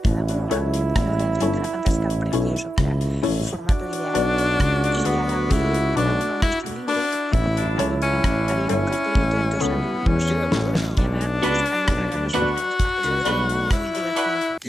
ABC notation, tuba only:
X:1
M:4/4
L:1/16
Q:1/4=66
K:Bm
V:1 name="Tuba" clef=bass
A,,,2 C,,2 A,,,2 G,,, z A,,,2 B,,, z C,,2 A,,, z | z2 B,,,2 C,,2 D,,2 C,,2 B,,, z4 z | A,,,2 C,,2 A,,,2 G,,, z A,,,2 C,, z E,,2 A,,,2 | B,,,2 C,, z B,,, D,, D,, z2 C,, B,,,2 z4 |]